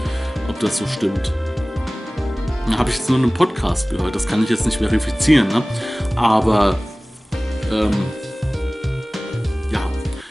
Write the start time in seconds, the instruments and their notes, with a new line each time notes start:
Already playing: alto saxophone C5
0.05 analog synth bass C2, string section C4 D#4 G4 A#4, kick, closed hi-hat
0.25 closed hi-hat
0.35 analog synth bass C2, fm electric piano A#3 D4 D#4 G4, kick, snare, closed hi-hat
0.54 string section C4 D#4 G4 A#4, alto saxophone D5, closed hi-hat
0.66 analog synth bass C3, snare, clap, closed hi-hat
0.85 analog synth bass C3, closed hi-hat
0.96 fm electric piano A#3 D4 D#4 A#4, alto saxophone C5, open hi-hat
1.16 analog synth bass C2, kick, closed hi-hat
1.27 analog synth bass D#2, kick, closed hi-hat
1.46 closed hi-hat
1.57 fm electric piano A#3 D4 D#4 G4, kick, closed hi-hat
1.76 analog synth bass D#2, string section C4 D#4 G4 A#4, kick, closed hi-hat
1.88 snare, clap, closed hi-hat
2.06 string section C4 D#4 G4 A#4, closed hi-hat
2.17 analog synth bass C2, fm electric piano A#3 D4 D#4 G4, kick, open hi-hat
2.36 analog synth bass F#1, string section C4 D#4 G4 A#4, closed hi-hat
2.47 analog synth bass F1, string section C4 D#4 F4 A4, alto saxophone F4, kick, closed hi-hat
2.67 closed hi-hat
2.77 analog synth bass F1, fm electric piano A3 C4 D#4 G4, alto saxophone A4, kick, snare, closed hi-hat
2.97 string section C4 D#4 F4 A4, alto saxophone A4, closed hi-hat
3.08 analog synth bass F2, snare, clap, closed hi-hat
3.28 analog synth bass F2, closed hi-hat
3.38 fm electric piano A3 C4 D#4 G4, open hi-hat
3.58 analog synth bass F1, kick, closed hi-hat
3.69 analog synth bass G1, alto saxophone C5, kick, closed hi-hat
3.88 closed hi-hat
3.99 fm electric piano A#3 D4 F4 A5, alto saxophone A#4, kick, closed hi-hat
4.18 analog synth bass G1, closed hi-hat
4.29 snare, clap, closed hi-hat
4.49 closed hi-hat
4.59 analog synth bass F1, fm electric piano A#3 D4 F4 A4, alto saxophone D5, kick, open hi-hat
4.79 analog synth bass B1, closed hi-hat
4.90 analog synth bass A#1, string section A#3 D4 F4 A4, kick, closed hi-hat
5.09 closed hi-hat
5.20 analog synth bass A#1, fm electric piano C4 D4 F4 A4, kick, snare, closed hi-hat
5.39 string section A#3 D4 F4 A4, closed hi-hat
5.50 analog synth bass A#2, snare, clap, closed hi-hat
5.70 analog synth bass A#2, closed hi-hat
5.80 fm electric piano C4 D4 F4 G4, open hi-hat
6.00 analog synth bass A#1, kick, closed hi-hat
6.11 analog synth bass A#2, kick, closed hi-hat
6.30 closed hi-hat
6.41 analog synth bass A#2, fm electric piano C4 D4 F4 G4, kick, closed hi-hat
6.61 analog synth bass A#1, string section A#3 D4 F4 A4, closed hi-hat
6.72 kick, snare
7.32 analog synth bass C2, string section C4 D#4 G4 A#4, fm electric piano D4 D#4 G4 A#4, alto saxophone C5, kick, closed hi-hat, crash, tambourine
7.52 closed hi-hat
7.63 kick, snare, closed hi-hat
7.82 analog synth bass C2, string section C4 D#4 G4 A#4, alto saxophone C5, closed hi-hat
7.92 analog synth bass C3, fm electric piano D4 D#4 G4 A#4, snare, clap, closed hi-hat, tambourine
8.13 closed hi-hat
8.23 analog synth bass C3, open hi-hat, tambourine
8.42 analog synth bass C3, kick, closed hi-hat
8.53 analog synth bass C2, fm electric piano D4 D#4 G4 A#4, alto saxophone A#4, kick, closed hi-hat, tambourine
8.72 closed hi-hat
8.84 analog synth bass C3, kick, closed hi-hat, tambourine
9.03 closed hi-hat
9.14 fm electric piano D4 D#4 G4 C5, alto saxophone A#4, snare, clap, closed hi-hat, tambourine
9.33 analog synth bass A#2, closed hi-hat
9.44 analog synth bass D2, alto saxophone G4, kick, open hi-hat, tambourine
9.63 analog synth bass C#2, closed hi-hat
9.74 analog synth bass C2, string section C4 D#4 G4 A#4, fm electric piano D4 D#4 G4 A#4, kick, closed hi-hat, tambourine
9.94 closed hi-hat
10.05 kick, snare, closed hi-hat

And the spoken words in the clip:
ob das so stimmt. Habe ich jetzt nur in einem Podcast gehört, das kann ich jetzt nicht verifizieren, ne? Aber ähm, ja,